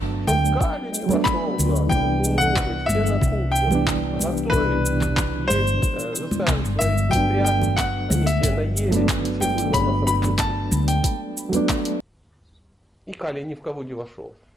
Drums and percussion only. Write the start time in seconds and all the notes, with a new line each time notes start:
0.27 high conga, shaker
0.45 shaker
0.61 kick, shaker
0.94 shaker
1.09 high conga, shaker
1.26 kick, clap, shaker
1.58 high conga, shaker
1.76 shaker
1.91 kick, shaker
2.24 shaker
2.40 low conga, shaker
2.56 kick, clap, shaker
2.89 high conga, shaker
3.06 shaker
3.21 kick, shaker
3.56 shaker
3.71 high conga, shaker
3.87 kick, clap, shaker
4.19 high conga, shaker
4.37 shaker
4.52 kick, shaker
4.86 shaker
5.01 clap, low conga, shaker
5.17 kick, clap, shaker
5.50 high conga, shaker
5.67 shaker
5.82 kick, shaker
5.99 shaker
6.16 shaker
6.31 high conga, shaker
6.47 kick, clap, shaker
6.65 shaker
6.81 high conga, shaker
6.98 shaker
7.12 kick, open hi-hat, shaker
7.47 shaker
7.62 low conga, shaker
7.78 kick, clap, open hi-hat, shaker
8.10 high conga, shaker
8.27 open hi-hat, shaker
8.43 kick, open hi-hat, shaker
8.77 shaker
8.92 open hi-hat, high conga, shaker
9.08 kick, clap, open hi-hat, shaker
9.25 open hi-hat
9.40 high conga, shaker
9.58 open hi-hat, shaker
9.73 kick, open hi-hat, shaker
10.08 shaker
10.23 clap, low conga, shaker
10.38 kick, clap, open hi-hat, shaker
10.71 high conga, shaker
10.88 open hi-hat, shaker
11.04 kick, open hi-hat, shaker
11.37 shaker
11.53 open hi-hat, high conga, shaker
11.69 kick, clap, open hi-hat, shaker
11.85 open hi-hat